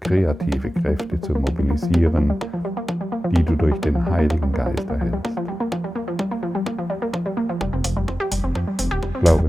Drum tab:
HH |--------|--------|--------|--------|
BD |o-o-o-o-|o-o-o-o-|o-o-o-o-|o-o-o-o-|

HH |-o-o-o-o|
BD |o-o-o-o-|